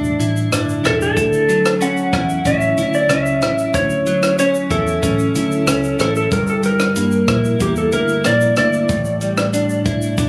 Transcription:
Already playing: E1 A2 G3 D4 E4
0.04 shaker
0.19 A1 E4, closed hi-hat, shaker
0.36 shaker
0.52 G1 D4, cross-stick, closed hi-hat, shaker
0.69 shaker
0.84 E1 E4 A4, cross-stick, closed hi-hat, shaker
1.01 A4, shaker
1.17 D2, kick, closed hi-hat, shaker
1.33 shaker
1.49 F#3, closed hi-hat, shaker
1.66 cross-stick, shaker
1.81 C#4 F#5, closed hi-hat, shaker
1.97 shaker
2.13 E2 E4, kick, cross-stick, closed hi-hat, shaker
2.29 shaker
2.45 A1 C#4 E5, kick, closed hi-hat, shaker
2.61 shaker
2.78 D2 E4, closed hi-hat, shaker
2.94 D5, shaker
3.09 C#2 C#4 E5, cross-stick, closed hi-hat, shaker
3.26 shaker
3.42 A1 E4, cross-stick, closed hi-hat, shaker
3.58 shaker
3.74 D2 C#5, kick, closed hi-hat, shaker
3.90 shaker
4.06 F#3, closed hi-hat, shaker
4.23 cross-stick, shaker
4.39 C#4 C#5, closed hi-hat, shaker
4.54 shaker
4.71 E2 E4 A4, kick, closed hi-hat, shaker
4.87 shaker
5.02 A1 C#4, kick, closed hi-hat, shaker
5.19 shaker
5.35 D2 E4, closed hi-hat, shaker
5.51 shaker
5.67 C#2 C#4, cross-stick, closed hi-hat, shaker
5.84 shaker
5.99 A1 E4 A4, cross-stick, closed hi-hat, shaker
6.16 A4, shaker
6.31 G1 G2 A#4, kick, closed hi-hat, shaker
6.47 A4, shaker
6.63 G3 A#4, closed hi-hat, shaker
6.80 cross-stick, shaker
6.96 G2 A#3, closed hi-hat, shaker
7.11 shaker
7.28 A#1 E4, kick, cross-stick, closed hi-hat, shaker
7.44 shaker
7.60 E2 A#3 G4, kick, closed hi-hat, shaker
7.76 A4, shaker
7.92 D2 E4 A#4, closed hi-hat, shaker
8.08 shaker
8.24 A#1 A#3 D5, cross-stick, closed hi-hat, shaker
8.41 shaker
8.56 D2 E4 D5, cross-stick, closed hi-hat, shaker
8.73 shaker
8.89 A1 A2, kick, closed hi-hat, shaker
9.05 shaker
9.21 G3, closed hi-hat, shaker
9.37 cross-stick, shaker
9.53 D4, closed hi-hat, shaker
9.69 shaker
9.86 B1 E4, kick, closed hi-hat, shaker
10.02 shaker
10.18 E1 D4, kick, closed hi-hat, shaker

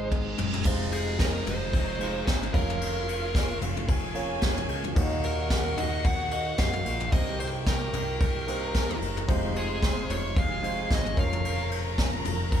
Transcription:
Already playing: G#1 G#2 C3 D#3 G#3 D#4 G#4 C5, reverse cymbal
0.11 kick, high tom
0.38 F#1, mid tom
0.53 floor tom
0.65 F1 C3 G#3 D#4 F4 C5 D#5, kick, crash, downlifter
0.92 G#4, ride
1.19 A#4, kick, snare, ride
1.46 F1 C5, floor tom, ride
1.73 kick, ride
1.99 G#3 D#4 F4 C5, ride
2.26 G#1 C5, kick, snare, ride
2.43 floor tom
2.53 F1 F3 A#3 C#4 F4 A#4 C#5 F5, kick, crash
2.70 floor tom
2.81 ride
3.08 ride
3.35 kick, snare, ride
3.62 F1, floor tom, ride
3.77 floor tom
3.88 G#4 G#5, kick, ride
4.14 A#3 C#4 F4 C#5, ride
4.41 F1, kick, snare, ride
4.57 floor tom
4.69 C#2, ride
4.84 floor tom
4.95 D#2 A#2 A#3 D#4 F#4 C#5 F#5, kick, ride
5.03 D#5
5.23 A#4, ride
5.50 kick, snare, ride
5.77 D#2 D#5, floor tom, ride
6.05 F#5, kick, ride
6.31 A#3 D#4 F#4 D#5 F#5, ride
6.58 F#2 F5, kick, snare, ride
6.73 floor tom
6.85 A#1, ride
7.00 floor tom
7.11 C2 G2 A#3 D#4 G4 C5 D#5 G5, kick, ride
7.40 C5, ride
7.66 A#4, kick, snare, ride
7.93 C2, floor tom, ride
8.21 kick, ride
8.47 A#3 D#4 G4 A#4 C5 A#5, ride
8.74 D#2, kick, snare, ride
8.90 floor tom
9.01 F#1, ride
9.17 floor tom
9.27 F1 C3 F3 F#3 G#3 D#4 F4 C5 C6, kick, ride
9.34 G#3
9.56 G#4, ride
9.83 kick, snare, ride
10.09 F1 C#5, floor tom, ride
10.37 G#4 F5 G#5, kick, ride
10.62 G#3 D#4 F4 C5, ride
10.90 G#1 D#5, kick, snare, ride
11.06 floor tom
11.16 F1 A#2 C#3 F3 A#3 C#4 F4 A#4 C#5 F5 A#5, kick, ride
11.33 floor tom
11.45 ride
11.71 ride
11.98 kick, snare, ride
12.25 F1, floor tom, ride
12.52 kick, ride

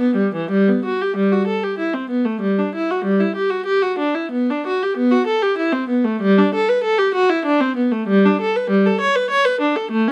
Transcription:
0.00 B3
0.16 G3
0.35 E3
0.51 G3
0.69 B3
0.85 F#4
1.01 G4
1.16 G3
1.32 F#4
1.47 A4
1.64 G4
1.78 E4
1.94 C4
2.10 B3
2.25 A3
2.41 G3
2.59 D4
2.75 E4
2.91 F#4
3.05 G3
3.20 E4
3.36 G4
3.50 F#4
3.66 G4
3.82 F#4
3.99 D4
4.15 E4
4.31 B3
4.50 D4
4.67 F#4
4.83 G4
4.97 B3
5.11 F#4
5.27 A4
5.42 G4
5.58 E4
5.73 C4
5.89 B3
6.05 A3
6.21 G3
6.38 D4
6.55 A4
6.69 B4
6.84 A4
6.98 G4
7.14 F#4
7.30 E4
7.45 D4
7.61 C4
7.76 B3
7.92 A3
8.08 G3
8.25 D4
8.41 A4
8.56 B4
8.70 G3
8.86 A4
9.00 C#5
9.16 B4
9.30 C#5
9.45 B4
9.61 D4
9.76 A4
9.91 A3
10.08 C#4

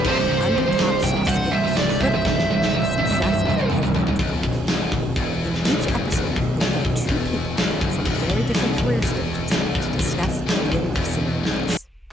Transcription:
0.04 C1 C2 G2 C3 G4 C5, kick, crash
0.17 C2 G2
0.27 C1 C2 G2
0.54 C1 C2 G2
0.66 C2 G2
0.78 C1 C2 G2, snare, open hi-hat
1.03 C1 C2 G2 G5, kick
1.08 E5
1.15 C2 G2
1.27 C1 C2 G2 C5 F#5, kick, open hi-hat
1.52 C1 C2 G2 C5 E5
1.67 C2 G2
1.75 C1 C2 D5, snare, open hi-hat
1.80 C2 G2 G4
1.90 C2 G2
2.01 C1 C2 G2 E5, kick
2.05 C5
2.14 C2 G2
2.25 C1 C2 G2, kick, snare
2.38 snare
2.51 C2 G2
2.62 C2 G2, snare
2.73 C1 C2 G2, high tom
2.98 C2 G2, high tom
3.10 C2 G2, mid tom
3.22 C1 C2 G2, kick
3.34 mid tom
3.45 C1 C2 G2, mid tom
3.58 C2 G2
3.70 C1 C2 G2, mid tom
3.82 C2 G2, floor tom
3.95 C1 C2 G2, floor tom
4.07 C2 G2, floor tom
4.19 B0 B1, kick, open hi-hat
4.43 B0 B1, kick
4.67 C1 C2, snare, open hi-hat
4.92 B0 B1, kick
5.16 E1 E2, kick, open hi-hat
5.54 snare
5.64 B0 B1, snare, open hi-hat
5.88 F#1 F#2, kick
6.12 B0 B1, kick, open hi-hat
6.36 B0 B1, kick
6.60 C1 C2, snare, open hi-hat
6.84 B0 B1, kick
7.07 E1 E2, kick, open hi-hat
7.57 B0 B1, snare, open hi-hat
7.81 F#1 F#2, kick
8.05 B0 B1, kick, crash
8.30 B0 B1, kick
8.54 C1 C2, snare, open hi-hat
8.78 B0 B1, kick
9.02 E1 E2, kick, open hi-hat
9.50 C1 C2, snare, open hi-hat
9.75 B0 B1, kick
9.99 B0 B1, kick, open hi-hat
10.23 B0 B1, kick
10.46 C1 C2, snare, open hi-hat
10.72 B0 B1, kick
10.95 E1 E2, kick, open hi-hat
11.43 C1 C2, snare
11.68 B0 B1, snare

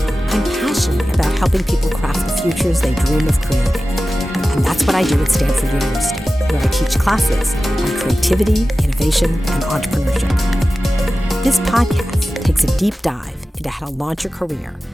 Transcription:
Already playing: F1 G#3 C4 D#4 G4 A#4 G5
0.08 cross-stick, shaker
0.31 G#3 C4 D#4 G4, open hi-hat, shaker
0.45 F4, open hi-hat, shaker
0.54 closed hi-hat, shaker
0.68 G#3 C4 D#4 G4, finger snap, shaker
0.77 C2 G#3 C4 D#4 F4 G4, kick, open hi-hat, shaker
0.91 F4, shaker
1.00 cross-stick, shaker
1.14 G#1, kick, closed hi-hat
1.23 F1 G#3 C4 D#4 G4, open hi-hat, shaker
1.37 finger snap, shaker
1.46 D#1 F#3 A#3 C#4 F4, kick, closed hi-hat, shaker
1.60 finger snap, closed hi-hat
1.67 D#1 A#4 F5, open hi-hat, shaker
1.75 F#3
1.82 A#4, closed hi-hat, shaker
1.92 cross-stick, shaker
2.14 F#3 A#3 C#4 F4, open hi-hat, shaker
2.29 D#5, closed hi-hat, shaker
2.37 D#5, closed hi-hat, shaker
2.52 finger snap, shaker
2.60 A#1 C#5, kick, open hi-hat, shaker
2.74 C#5, shaker
2.83 cross-stick, shaker
2.97 F#1 F#3 A#3 C#4 F4, kick, closed hi-hat
3.06 D#1, open hi-hat, shaker
3.20 finger snap, shaker
3.29 D#1, kick, closed hi-hat, shaker
3.43 finger snap, closed hi-hat, shaker
3.52 D#1 C#5, open hi-hat, shaker
3.66 C#5, kick, closed hi-hat, shaker
3.75 cross-stick, shaker
3.89 shaker
3.97 F#3 A#3 C#4 F4 A#4, open hi-hat, shaker
4.12 open hi-hat, shaker
4.20 closed hi-hat, shaker
4.35 F#3 A#3 C#4 F4, finger snap, shaker
4.44 F#3 A#3 C#4 F4 G#4, kick, open hi-hat, shaker
4.57 C#2, shaker
4.66 cross-stick, snare, shaker
4.80 kick, snare, closed hi-hat, shaker
4.89 F#3 A#3 C#4 F4, snare, open hi-hat, shaker
5.03 snare, closed hi-hat, shaker
5.12 F1 G#3 C4 D#4 G4, kick, closed hi-hat, shaker
5.26 finger snap, closed hi-hat
5.35 F1 C5, open hi-hat, shaker
5.45 G#3 C5, closed hi-hat, high bongo
5.50 shaker
5.58 G5, cross-stick, shaker
5.81 G#3 C4 D#4 G4, open hi-hat, shaker
5.94 F5, closed hi-hat, shaker
6.04 F5, closed hi-hat, shaker
6.18 finger snap, shaker
6.27 C2 D#5, kick, open hi-hat, high bongo, shaker
6.41 D#5, high bongo, shaker
6.49 cross-stick, shaker
6.64 G#1 G#3 C4 D#4 G4, kick, closed hi-hat
6.72 F1 C5, open hi-hat, shaker
6.86 finger snap, shaker
6.95 F1, kick, closed hi-hat, shaker
7.09 finger snap, closed hi-hat
7.18 F1 A#4, open hi-hat, shaker
7.32 closed hi-hat, high bongo, shaker
7.41 cross-stick, shaker
7.64 G#3 C4 D#4 G4, open hi-hat, shaker
7.78 F4, open hi-hat, shaker
7.87 closed hi-hat, shaker
8.01 G#3 C4 D#4 G4, finger snap, high bongo, shaker
8.10 C2 F4, kick, open hi-hat, shaker
8.24 F4, shaker
8.31 cross-stick, shaker
8.47 G#1, kick, closed hi-hat
8.56 F1, open hi-hat, shaker
8.70 finger snap, high bongo, shaker
8.79 D#1 F#3 A#3 C#4 F4, kick, closed hi-hat, shaker
8.93 F#3, finger snap, closed hi-hat
9.01 D#1 A#4, open hi-hat, shaker
9.16 A#4, closed hi-hat, high bongo, shaker
9.24 cross-stick, shaker
9.29 F5
9.47 F#3 A#3 C#4 F4, open hi-hat, shaker
9.61 D#5, closed hi-hat, shaker
9.70 D#5, closed hi-hat, shaker
9.84 finger snap, shaker
9.92 A#1 C#5, kick, open hi-hat, high bongo, shaker
10.07 C#5, high bongo, shaker
10.16 cross-stick, shaker
10.30 F#1 F#3 A#3 C#4 F4, kick, closed hi-hat
10.39 D#1, open hi-hat, shaker
10.53 finger snap, shaker
10.61 D#1 D#4, kick, closed hi-hat, shaker
10.76 finger snap, closed hi-hat
10.84 D#1 C#5, open hi-hat, shaker
10.99 C#5, closed hi-hat, high bongo, shaker
11.07 cross-stick, shaker
11.31 F#3 A#3 C#4 F4 A#4, open hi-hat, shaker
11.45 open hi-hat, shaker
11.54 closed hi-hat, shaker
11.67 F#3 A#3 C#4 F4, finger snap, high bongo, shaker
11.76 G#4, kick, open hi-hat, shaker
11.90 C#2, shaker
11.99 cross-stick, shaker
12.13 kick, closed hi-hat
12.21 open hi-hat, shaker
12.36 finger snap, high bongo, shaker
12.45 F1 G#3 C4 D#4 G4, kick, closed hi-hat, shaker
12.59 finger snap, closed hi-hat
12.68 F1 G#3 C5, open hi-hat, shaker

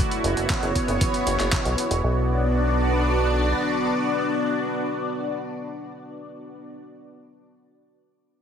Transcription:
Already playing: E4 F#4
0.00 B3 C#5
0.11 closed hi-hat
0.24 F#1, closed hi-hat
0.37 F#1, closed hi-hat
0.50 kick, clap, closed hi-hat
0.63 F#1, closed hi-hat
0.75 kick, closed hi-hat
0.88 F#1, closed hi-hat
1.01 kick, closed hi-hat
1.14 closed hi-hat
1.27 F#1, closed hi-hat
1.40 F#1, clap, closed hi-hat
1.52 kick, clap, closed hi-hat
1.65 B1, closed hi-hat
1.78 closed hi-hat
1.91 E1, closed hi-hat
2.03 B1 B3 D4 F#4 D5

